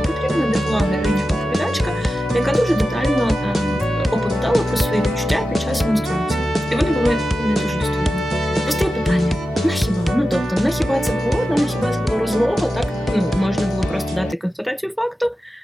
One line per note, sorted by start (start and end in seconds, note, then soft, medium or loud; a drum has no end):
0.00 0.51 D3 medium
0.00 10.03 D3 medium
0.00 4.01 F#3 medium
0.00 2.01 A3 medium
0.00 0.05 D4 medium
0.00 0.05 F#4 medium
0.00 2.01 F#4 medium
0.00 0.30 A4 loud
0.00 2.01 A4 medium
0.00 0.04 B4 medium
0.04 0.25 D2 loud
0.04 0.24 D4 medium
0.04 0.24 F#4 medium
0.04 0.24 B4 loud
0.04 0.30 C#5 loud
0.04 kick loud
0.04 closed hi-hat medium
0.04 tambourine soft
0.28 0.50 D2 loud
0.28 0.41 B3 medium
0.28 0.49 D4 medium
0.28 0.49 F#4 medium
0.28 0.49 A4 medium
0.28 0.53 C#5 loud
0.28 closed hi-hat medium
0.28 tambourine medium
0.54 0.75 D2 medium
0.54 0.74 D4 medium
0.54 0.74 F#4 medium
0.54 0.74 B4 medium
0.54 0.82 C#5 loud
0.54 snare loud
0.54 closed hi-hat medium
0.54 tambourine medium
0.66 tambourine medium
0.80 1.00 D2 loud
0.80 0.99 D4 medium
0.80 1.15 D4 medium
0.80 0.99 F#4 medium
0.80 0.99 A4 medium
0.80 1.04 A4 medium
0.80 kick medium
0.80 closed hi-hat medium
1.04 1.25 D2 loud
1.04 1.24 D4 medium
1.04 1.24 F#4 medium
1.04 1.24 A4 medium
1.04 1.31 B4 loud
1.04 kick medium
1.04 closed hi-hat medium
1.17 snare soft
1.17 tambourine soft
1.29 1.50 D2 medium
1.29 1.49 D4 medium
1.29 1.42 E4 medium
1.29 1.49 F#4 medium
1.29 1.49 B4 medium
1.29 1.54 C#5 loud
1.29 kick loud
1.29 closed hi-hat medium
1.29 tambourine medium
1.54 1.75 F#2 medium
1.54 1.74 D4 medium
1.54 1.74 F#4 medium
1.54 1.74 A4 medium
1.54 1.82 C#5 loud
1.54 snare loud
1.54 closed hi-hat medium
1.54 tambourine medium
1.67 tambourine soft
1.79 2.00 A1 medium
1.79 1.99 D4 medium
1.79 1.99 F#4 medium
1.79 1.99 A4 medium
1.79 2.04 B4 medium
1.79 kick medium
1.79 open hi-hat medium
2.04 2.25 B1 loud
2.04 2.76 B2 medium
2.04 5.77 B3 medium
2.04 2.25 D4 medium
2.04 4.03 F#4 medium
2.04 2.25 F#4 medium
2.04 4.03 B4 medium
2.04 2.32 B4 medium
2.04 2.24 B4 loud
2.04 kick loud
2.04 closed hi-hat loud
2.04 tambourine soft
2.17 tambourine soft
2.29 2.50 B1 loud
2.29 2.42 B3 medium
2.29 2.50 D4 medium
2.29 2.49 F#4 medium
2.29 2.49 B4 medium
2.29 3.05 D5 loud
2.29 closed hi-hat medium
2.29 tambourine medium
2.42 tambourine soft
2.54 2.75 B1 loud
2.54 2.75 D4 medium
2.54 2.75 F#4 medium
2.54 2.75 C#5 medium
2.54 snare loud
2.54 closed hi-hat medium
2.54 tambourine loud
2.67 tambourine medium
2.80 3.00 B1 loud
2.80 2.99 D4 medium
2.80 3.16 D4 medium
2.80 3.00 F#4 medium
2.80 2.99 B4 medium
2.80 kick loud
2.80 closed hi-hat medium
3.04 3.25 B1 medium
3.04 3.24 D4 medium
3.04 3.25 F#4 medium
3.04 3.24 B4 loud
3.04 3.32 D5 loud
3.04 kick medium
3.04 closed hi-hat medium
3.18 tambourine soft
3.29 3.50 B1 medium
3.29 3.50 D4 medium
3.29 3.42 D4 medium
3.29 3.50 F#4 medium
3.29 3.50 B4 medium
3.29 3.55 B4 loud
3.29 kick loud
3.29 closed hi-hat medium
3.29 tambourine medium
3.55 3.76 D2 medium
3.55 3.75 D4 medium
3.55 3.75 F#4 medium
3.55 3.82 B4 loud
3.55 3.75 D5 medium
3.55 snare loud
3.55 closed hi-hat loud
3.55 tambourine medium
3.68 tambourine soft
3.80 4.01 A1 loud
3.80 4.00 D4 medium
3.80 4.00 F#4 medium
3.80 4.07 C#5 loud
3.80 4.00 C#5 medium
3.80 closed hi-hat medium
4.05 4.25 B1 loud
4.05 4.77 B2 medium
4.05 5.79 G3 medium
4.05 10.03 A3 medium
4.05 4.25 A3 loud
4.05 4.25 B3 medium
4.05 4.25 D4 medium
4.05 5.79 G4 medium
4.05 4.25 G4 medium
4.05 4.30 B4 loud
4.05 4.25 B4 loud
4.05 kick loud
4.05 closed hi-hat medium
4.05 tambourine soft
4.18 tambourine soft
4.30 4.51 B1 loud
4.30 4.50 A3 medium
4.30 4.42 B3 medium
4.30 4.50 B3 medium
4.30 4.50 D4 medium
4.30 4.50 G4 medium
4.30 5.50 A4 medium
4.30 4.50 C#5 medium
4.30 closed hi-hat medium
4.30 tambourine medium
4.42 tambourine soft
4.55 4.76 B1 loud
4.55 4.75 A3 medium
4.55 4.75 B3 medium
4.55 4.75 D4 medium
4.55 4.75 G4 medium
4.55 4.75 B4 medium
4.55 snare loud
4.55 closed hi-hat medium
4.55 tambourine loud
4.67 tambourine medium
4.80 5.01 B1 loud
4.80 5.00 A3 medium
4.80 5.00 B3 medium
4.80 5.16 D4 medium
4.80 5.00 D4 medium
4.80 5.00 G4 medium
4.80 5.00 B4 loud
4.80 kick loud
4.80 closed hi-hat medium
4.93 tambourine soft
5.05 5.26 B1 medium
5.05 5.25 A3 loud
5.05 5.25 B3 loud
5.05 5.25 D4 medium
5.05 5.25 G4 loud
5.05 5.25 B4 loud
5.05 kick medium
5.05 closed hi-hat medium
5.18 tambourine soft
5.30 5.51 B1 loud
5.30 5.50 A3 medium
5.30 5.50 B3 medium
5.30 5.50 D4 medium
5.30 5.42 E4 medium
5.30 5.50 G4 medium
5.30 5.50 B4 medium
5.30 kick loud
5.30 closed hi-hat medium
5.30 tambourine medium
5.55 5.76 D2 medium
5.55 5.75 A3 medium
5.55 5.75 B3 medium
5.55 5.75 D4 medium
5.55 5.75 G4 medium
5.55 5.75 C#5 loud
5.55 snare loud
5.55 closed hi-hat loud
5.55 tambourine medium
5.69 tambourine soft
5.80 6.21 D2 medium
5.80 6.51 D3 medium
5.80 10.02 F#3 medium
5.80 6.20 D4 medium
5.80 6.08 E4 loud
5.80 6.20 F#4 medium
5.80 10.02 F#4 medium
5.80 6.20 A4 medium
5.80 10.02 A4 medium
5.80 kick loud
5.80 closed hi-hat medium
6.05 6.30 F#4 loud
6.05 closed hi-hat medium
6.05 tambourine soft
6.30 6.51 D2 loud
6.30 6.42 B3 medium
6.30 6.50 D4 medium
6.30 6.50 F#4 medium
6.30 6.50 A4 medium
6.30 6.77 A4 loud
6.30 closed hi-hat medium
6.30 tambourine medium
6.43 tambourine soft
6.55 6.76 D2 loud
6.55 6.75 D4 medium
6.55 6.75 F#4 medium
6.55 6.75 A4 medium
6.55 snare loud
6.55 closed hi-hat medium
6.55 tambourine medium
6.68 tambourine medium
6.80 7.01 D2 loud
6.80 7.16 D4 medium
6.80 7.00 D4 medium
6.80 7.01 F#4 medium
6.80 7.00 A4 medium
6.80 7.09 A4 loud
6.80 kick loud
6.80 closed hi-hat medium
6.93 tambourine soft
7.05 7.26 D2 loud
7.05 7.25 D4 medium
7.05 7.25 F#4 medium
7.05 7.25 B4 loud
7.05 7.56 B4 loud
7.05 kick medium
7.05 closed hi-hat medium
7.19 snare soft
7.19 tambourine soft
7.31 7.51 D2 medium
7.31 7.43 D4 medium
7.31 7.50 A4 medium
7.31 kick loud
7.31 closed hi-hat medium
7.31 tambourine soft
7.56 7.76 D2 medium
7.56 7.76 D4 medium
7.56 7.76 F#4 medium
7.56 7.76 B4 medium
7.56 7.84 B4 loud
7.56 snare loud
7.56 closed hi-hat medium
7.56 tambourine medium
7.69 tambourine soft
7.80 8.01 C#2 loud
7.80 8.53 D3 medium
7.80 8.01 D4 medium
7.80 8.01 F#4 medium
7.80 8.01 A4 medium
7.80 9.57 A4 loud
7.80 closed hi-hat medium
7.93 tambourine soft
8.06 8.27 D2 loud
8.06 8.26 D4 loud
8.06 8.26 F#4 medium
8.06 8.26 A4 loud
8.06 kick loud
8.06 closed hi-hat medium
8.06 tambourine soft
8.18 tambourine soft
8.30 8.51 D2 loud
8.30 8.51 D4 medium
8.30 8.43 E4 medium
8.30 8.51 F#4 medium
8.30 8.51 B4 medium
8.30 closed hi-hat medium
8.30 tambourine medium
8.43 tambourine soft
8.55 8.76 D2 loud
8.55 8.76 D4 loud
8.55 8.76 F#4 medium
8.55 8.76 B4 loud
8.55 snare loud
8.55 closed hi-hat medium
8.55 tambourine medium
8.68 tambourine medium
8.81 9.02 D2 loud
8.81 9.01 D4 loud
8.81 9.16 F#4 medium
8.81 9.01 F#4 medium
8.81 9.01 A4 loud
8.81 kick loud
8.81 closed hi-hat medium
9.06 9.27 D2 loud
9.06 9.26 D4 loud
9.06 9.26 F#4 loud
9.06 9.26 A4 loud
9.06 kick medium
9.06 closed hi-hat medium
9.19 snare soft
9.19 tambourine soft
9.31 9.52 D2 loud
9.31 9.51 D4 medium
9.31 9.43 E4 medium
9.31 9.51 F#4 medium
9.31 9.51 A4 medium
9.31 kick medium
9.31 closed hi-hat medium
9.31 tambourine medium
9.56 9.77 F#2 medium
9.56 9.77 D4 medium
9.56 9.77 F#4 medium
9.56 9.77 A4 medium
9.56 snare loud
9.56 closed hi-hat medium
9.56 tambourine medium
9.69 tambourine soft
9.82 10.02 A1 loud
9.82 10.02 D4 medium
9.82 10.02 F#4 medium
9.82 10.02 A4 medium
9.82 kick loud
9.82 open hi-hat medium
9.94 tambourine soft
10.06 10.48 B1 loud
10.06 10.78 B2 medium
10.06 14.32 D3 medium
10.06 12.05 F#3 medium
10.06 13.79 B3 medium
10.06 10.27 B3 medium
10.06 10.27 D4 medium
10.06 12.05 F#4 medium
10.06 10.19 F#4 medium
10.06 10.27 F#4 medium
10.06 12.05 B4 medium
10.06 10.27 D5 medium
10.06 kick loud
10.06 closed hi-hat medium
10.06 tambourine soft
10.31 10.43 B3 medium
10.31 10.52 B3 medium
10.31 10.52 D4 medium
10.31 10.84 D4 medium
10.31 10.52 F#4 medium
10.31 10.52 D5 medium
10.31 closed hi-hat medium
10.31 tambourine medium
10.44 tambourine soft
10.56 10.77 B1 loud
10.56 10.77 B3 medium
10.56 10.77 D4 medium
10.56 10.76 F#4 medium
10.56 10.76 B4 medium
10.56 snare loud
10.56 closed hi-hat medium
10.56 tambourine medium
10.69 tambourine medium
10.82 11.03 B1 loud
10.82 11.02 B3 medium
10.82 11.17 D4 medium
10.82 11.02 D4 medium
10.82 11.02 F#4 medium
10.82 11.57 A4 loud
10.82 11.02 D5 medium
10.82 kick loud
10.82 closed hi-hat medium
10.94 tambourine soft
11.07 11.27 B1 medium
11.07 11.27 B3 medium
11.07 11.27 D4 medium
11.07 11.27 F#4 medium
11.07 11.27 D5 medium
11.07 kick medium
11.07 closed hi-hat medium
11.19 tambourine soft
11.32 11.53 B1 medium
11.32 11.52 B3 medium
11.32 11.44 D4 medium
11.32 11.52 D4 medium
11.32 11.52 F#4 medium
11.32 11.52 D5 medium
11.32 kick loud
11.32 closed hi-hat medium
11.32 tambourine soft
11.57 11.78 B1 medium
11.57 11.77 B3 medium
11.57 11.77 D4 medium
11.57 11.77 F#4 medium
11.57 11.65 G4 loud
11.57 11.77 C#5 medium
11.57 snare loud
11.57 closed hi-hat medium
11.57 tambourine medium
11.64 11.71 A4 medium
11.70 11.82 G4 medium
11.70 tambourine soft
11.82 12.03 A1 medium
11.82 12.02 B3 medium
11.82 12.02 D4 medium
11.82 12.06 F#4 medium
11.82 12.02 F#4 medium
11.82 12.02 D5 medium
11.82 closed hi-hat medium
11.94 tambourine soft
12.07 12.48 B1 loud
12.07 12.79 B2 medium
12.07 13.81 G3 medium
12.07 12.27 A3 medium
12.07 13.81 A3 medium
12.07 12.27 D4 medium
12.07 12.35 E4 medium
12.07 12.27 G4 medium
12.07 13.81 G4 medium
12.07 12.27 B4 medium
12.07 kick loud
12.07 closed hi-hat medium
12.07 tambourine soft
12.32 12.52 A3 medium
12.32 12.44 B3 medium
12.32 12.52 D4 medium
12.32 12.83 D4 medium
12.32 12.52 G4 medium
12.32 12.52 B4 medium
12.32 closed hi-hat medium
12.32 tambourine medium
12.57 12.78 B1 medium
12.57 12.77 A3 medium
12.57 12.77 D4 medium
12.57 12.77 G4 medium
12.57 12.77 B4 medium
12.57 snare loud
12.57 closed hi-hat medium
12.57 tambourine medium
12.70 tambourine medium
12.83 13.03 B1 medium
12.83 13.02 A3 medium
12.83 13.18 D4 medium
12.83 13.02 D4 medium
12.83 13.02 G4 medium
12.83 13.02 B4 medium
12.83 kick loud
12.83 closed hi-hat medium
12.94 tambourine soft
13.07 13.28 B1 medium
13.07 13.27 A3 loud
13.07 13.27 D4 loud
13.07 13.27 G4 loud
13.07 13.27 B4 loud
13.07 kick medium
13.07 closed hi-hat medium
13.20 tambourine soft
13.32 13.53 B1 medium
13.32 13.52 A3 medium
13.32 13.52 D4 medium
13.32 13.45 E4 medium
13.32 13.52 G4 medium
13.32 13.52 D5 medium
13.32 13.56 B5 medium
13.32 kick medium
13.32 closed hi-hat medium
13.32 tambourine soft
13.58 13.78 B1 medium
13.58 13.77 A3 medium
13.58 13.77 D4 medium
13.58 13.77 G4 medium
13.58 13.77 D5 medium
13.58 14.04 F#5 medium
13.58 snare loud
13.58 closed hi-hat medium
13.58 tambourine medium
13.70 tambourine soft
13.82 14.32 D2 medium
13.82 14.32 D3 medium
13.82 14.32 F#3 medium
13.82 14.22 A3 medium
13.82 14.32 A3 medium
13.82 14.22 D4 medium
13.82 14.22 F#4 medium
13.82 14.32 F#4 medium
13.82 14.32 A4 medium
13.82 14.22 D5 medium
13.82 kick loud
13.82 crash medium
14.08 closed hi-hat medium
14.08 tambourine soft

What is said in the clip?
потрібна, де була героїня-оповідачка, яка дуже детально е, оповідала про свої відчуття під час менструації. І вони були не дуже достовірні. Постає питання: на хіба? Ну тобто, на хіба це було? На хіба це було розлого? Так ну можна було просто дати констатацію факту